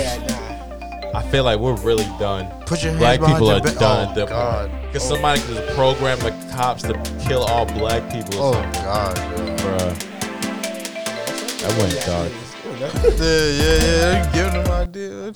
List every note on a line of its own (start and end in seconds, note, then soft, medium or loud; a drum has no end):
0.00 1.11 A#1 medium
0.00 2.79 G3 medium
0.00 2.79 C4 medium
0.00 2.80 D4 medium
0.00 2.81 F4 medium
0.07 0.17 D5 medium
0.07 open hi-hat medium
0.18 0.25 D4 medium
0.28 0.33 C4 medium
0.28 snare loud
0.39 0.49 G4 medium
0.50 0.60 D4 medium
0.50 0.63 F5 medium
0.60 0.70 C4 medium
0.71 0.81 D5 medium
0.81 0.88 D4 medium
0.81 0.88 F5 medium
0.92 0.96 C4 medium
0.92 0.99 F5 medium
1.02 1.13 G4 medium
1.02 1.16 D5 medium
1.13 2.80 A#1 medium
1.13 1.23 D4 medium
1.24 1.34 C4 medium
1.34 1.44 D5 medium
1.34 1.48 F5 medium
1.45 1.51 D4 medium
1.55 1.59 C4 medium
1.66 1.76 G4 medium
1.77 1.87 D4 medium
1.77 open hi-hat medium
1.87 1.97 C4 medium
1.98 2.08 D5 medium
1.98 2.11 G5 medium
1.98 snare loud
2.08 2.15 D4 medium
2.19 2.23 C4 medium
2.29 2.39 G4 medium
2.40 2.50 D4 medium
2.40 2.53 F5 medium
2.51 2.60 C4 medium
2.61 2.71 D5 medium
2.72 2.78 D4 medium
2.72 2.87 D5 medium
2.80 4.49 C2 medium
2.80 6.17 G3 medium
2.80 6.17 A#3 medium
2.80 2.86 C4 medium
2.80 6.18 D4 medium
2.80 riser medium
2.84 6.19 E4 medium
2.93 3.03 G4 medium
3.03 3.13 D4 medium
3.14 3.24 C4 medium
3.25 3.34 D5 medium
3.35 3.42 D4 medium
3.46 3.50 C4 medium
3.46 open hi-hat medium
3.56 3.66 G4 medium
3.67 3.77 D4 medium
3.67 snare loud
3.78 3.87 C4 medium
3.88 3.98 D5 medium
3.88 4.01 E5 medium
3.99 4.05 D4 medium
4.09 4.13 C4 medium
4.20 4.30 G4 medium
4.20 4.26 E5 medium
4.30 4.40 D4 medium
4.30 4.37 E5 medium
4.41 4.51 C4 medium
4.41 4.54 D5 medium
4.51 6.18 C2 medium
4.51 4.61 D5 medium
4.62 4.68 D4 medium
4.73 4.76 C4 medium
4.83 4.93 G4 medium
4.94 5.03 D4 medium
5.04 5.14 C4 medium
5.15 5.28 C5 medium
5.15 5.25 D5 medium
5.15 open hi-hat medium
5.25 5.32 D4 medium
5.36 5.40 C4 medium
5.36 snare loud
5.46 5.56 G4 medium
5.57 5.64 D4 medium
5.57 5.64 A4 medium
5.68 5.74 G4 loud
5.68 5.74 A4 medium
5.78 5.88 D4 medium
5.89 5.95 C4 loud
5.99 6.06 G4 medium
6.10 6.16 G4 medium
6.18 6.29 D2 medium
6.18 7.65 F3 medium
6.18 7.65 A3 medium
6.18 6.30 A3 medium
6.18 7.66 C4 medium
6.18 6.30 D4 medium
6.18 6.30 F4 medium
6.18 6.30 C5 medium
6.18 6.30 E5 loud
6.18 7.67 E5 medium
6.18 snare soft
6.18 closed hi-hat medium
6.18 riser medium
6.42 closed hi-hat medium
6.52 closed hi-hat soft
6.57 closed hi-hat medium
6.63 snare soft
6.63 closed hi-hat medium
6.84 7.24 D2 medium
6.84 7.24 A3 medium
6.84 7.23 D4 medium
6.84 7.23 F4 medium
6.84 7.24 C5 medium
6.84 7.24 G5 loud
6.84 closed hi-hat medium
6.94 cross-stick medium
7.05 snare medium
7.05 closed hi-hat medium
7.26 7.45 D2 loud
7.26 7.42 A3 medium
7.26 7.42 D4 medium
7.26 7.42 F4 medium
7.26 7.42 C5 medium
7.26 7.39 F5 medium
7.26 7.42 F5 medium
7.26 closed hi-hat medium
7.37 closed hi-hat soft
7.42 closed hi-hat medium
7.47 7.87 D2 medium
7.47 7.87 A3 medium
7.47 7.87 D4 medium
7.47 7.87 F4 medium
7.47 7.87 C5 medium
7.47 7.87 E5 medium
7.47 snare medium
7.47 closed hi-hat medium
7.58 7.64 F5 medium
7.58 cross-stick medium
7.67 7.86 F3 medium
7.67 7.87 A3 medium
7.67 7.87 C4 medium
7.67 7.87 E4 medium
7.67 7.75 F5 medium
7.67 cross-stick medium
7.67 closed hi-hat medium
7.79 7.92 D5 medium
7.87 7.97 D2 medium
7.87 9.34 F3 medium
7.87 9.34 A3 medium
7.87 8.00 A3 medium
7.87 9.35 C4 medium
7.87 8.00 D4 medium
7.87 8.00 F4 medium
7.87 8.00 C5 medium
7.87 8.00 E5 medium
7.87 snare medium
7.87 closed hi-hat medium
7.91 9.36 E5 medium
8.10 8.24 F5 medium
8.10 closed hi-hat medium
8.21 closed hi-hat soft
8.26 closed hi-hat medium
8.32 snare medium
8.32 closed hi-hat medium
8.53 8.93 D2 loud
8.53 8.92 A3 medium
8.53 8.92 D4 medium
8.53 8.92 F4 medium
8.53 8.92 C5 medium
8.53 8.92 G5 loud
8.53 closed hi-hat medium
8.63 cross-stick medium
8.74 8.87 G5 medium
8.74 snare medium
8.74 closed hi-hat medium
8.95 9.14 D2 loud
8.95 9.11 A3 medium
8.95 9.11 D4 medium
8.95 9.11 F4 medium
8.95 9.11 C5 medium
8.95 9.11 F5 medium
8.95 closed hi-hat medium
9.05 closed hi-hat medium
9.11 closed hi-hat medium
9.16 9.56 D2 loud
9.16 9.56 A3 medium
9.16 9.56 D4 medium
9.16 9.56 F4 medium
9.16 9.56 C5 medium
9.16 9.56 E5 medium
9.16 9.29 F5 medium
9.16 snare medium
9.16 closed hi-hat medium
9.36 9.55 F3 medium
9.36 9.56 A3 medium
9.36 9.56 C4 medium
9.36 9.56 E4 medium
9.36 closed hi-hat medium
9.47 9.62 D5 medium
9.56 9.66 A1 medium
9.56 10.40 G3 medium
9.56 10.41 A3 medium
9.56 9.69 A3 medium
9.56 10.41 C4 medium
9.56 9.69 E4 medium
9.56 10.42 E4 medium
9.56 9.69 G4 medium
9.56 9.69 C5 medium
9.56 9.69 E5 medium
9.56 snare medium
9.56 closed hi-hat medium
9.79 snare medium
9.79 closed hi-hat medium
9.90 closed hi-hat soft
9.95 closed hi-hat medium
10.00 snare medium
10.00 closed hi-hat medium
10.21 10.41 A1 medium
10.21 10.41 A3 medium
10.21 10.41 E4 medium
10.21 10.41 G4 medium
10.21 10.41 C5 medium
10.21 10.41 A5 medium
10.21 snare medium
10.21 closed hi-hat medium
10.41 10.51 A1 loud
10.41 11.24 G3 medium
10.41 11.25 A3 medium
10.41 10.53 A3 medium
10.41 11.26 C4 medium
10.41 10.53 E4 medium
10.41 11.27 E4 medium
10.41 10.53 G4 medium
10.41 10.53 C5 medium
10.41 10.53 E5 medium
10.41 snare medium
10.41 closed hi-hat medium
10.63 10.77 E5 medium
10.63 snare medium
10.63 closed hi-hat medium
10.74 closed hi-hat medium
10.80 closed hi-hat medium
10.85 snare medium
10.85 closed hi-hat medium
10.96 11.02 E5 medium
11.06 11.25 A1 medium
11.06 11.26 A3 medium
11.06 11.26 E4 medium
11.06 11.26 G4 medium
11.06 11.26 C5 medium
11.06 11.13 E5 medium
11.06 11.26 A5 loud
11.06 snare medium
11.06 closed hi-hat medium
11.16 11.30 D5 medium
11.25 11.35 A1 loud
11.25 11.66 G3 medium
11.25 11.68 A3 medium
11.25 11.37 A3 medium
11.25 11.68 C4 medium
11.25 11.37 E4 medium
11.25 11.69 E4 medium
11.25 11.37 G4 medium
11.25 11.37 C5 medium
11.25 11.37 E5 loud
11.25 snare medium
11.25 closed hi-hat medium
11.38 snare medium
11.48 snare medium
11.48 closed hi-hat medium
11.59 snare medium
11.59 closed hi-hat soft
11.64 12.08 G3 medium
11.64 closed hi-hat medium
11.69 11.78 A1 loud
11.69 12.10 A3 medium
11.69 11.80 A3 medium
11.69 12.10 C4 medium
11.69 11.80 E4 medium
11.69 12.11 E4 medium
11.69 11.80 G4 medium
11.69 11.80 C5 medium
11.69 11.80 E5 loud
11.69 snare loud
11.69 closed hi-hat medium
11.80 snare medium
11.90 12.04 C5 medium
11.90 snare loud
11.90 closed hi-hat medium
12.01 snare medium
12.10 12.30 G3 medium
12.10 12.31 A3 medium
12.10 12.32 C4 medium
12.10 12.32 E4 medium
12.31 12.51 G3 medium
12.31 12.52 A3 medium
12.31 12.53 C4 medium
12.35 12.53 E4 medium
12.52 12.72 G3 medium
12.52 12.73 A3 medium
12.52 12.74 C4 medium
12.56 12.75 E4 loud
12.73 12.94 G3 medium
12.73 12.94 A3 medium
12.73 12.95 C4 medium
12.77 12.96 E4 loud
12.96 13.04 D2 loud
12.96 13.07 A3 medium
12.96 13.07 D4 medium
12.96 13.07 F4 medium
12.96 13.07 C5 medium
12.96 13.07 E5 loud
12.96 kick loud
12.96 closed hi-hat medium
12.96 crash loud
12.96 impact medium
13.17 closed hi-hat medium
13.39 closed hi-hat medium
13.60 14.10 D2 medium
13.60 14.00 A3 medium
13.60 14.00 D4 medium
13.60 14.00 F4 medium
13.60 14.00 C5 medium
13.60 13.99 G5 loud
13.60 14.00 G5 loud
13.60 kick loud
13.60 open hi-hat loud
13.65 closed hi-hat medium
13.70 cross-stick medium
13.70 closed hi-hat medium
13.76 closed hi-hat medium
13.81 snare loud
13.81 closed hi-hat medium
14.02 14.15 F5 medium
14.02 closed hi-hat medium
14.12 14.32 D2 loud
14.12 14.31 A3 medium
14.12 14.31 D4 medium
14.12 14.31 F4 medium
14.12 14.31 C5 medium
14.12 14.31 F5 loud
14.23 closed hi-hat medium
14.34 14.63 D2 loud
14.34 14.63 A3 loud
14.34 14.63 D4 medium
14.34 14.63 F4 medium
14.34 14.63 C5 medium
14.34 14.63 F5 loud
14.34 14.41 F5 medium
14.34 cross-stick medium
14.44 14.51 F5 medium
14.44 closed hi-hat medium
14.48 closed hi-hat medium
14.51 14.68 D5 medium
14.51 closed hi-hat medium
14.65 14.73 D2 loud
14.65 14.76 A3 medium
14.65 14.76 D4 medium
14.65 14.76 F4 medium
14.65 14.76 C5 medium
14.65 14.76 E5 loud
14.65 kick loud
14.65 closed hi-hat medium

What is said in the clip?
Yeah, nah. I feel like we're really done. Put your hands black people your are back. done Oh, at that God. point. Because Oh. somebody could just program the cops to kill all black people or something. Oh. God, yo. Bruh. Hey, yo, let's not get That went any dark. ideas. You know? Yeah, yeah, yeah. They're giving them ideas.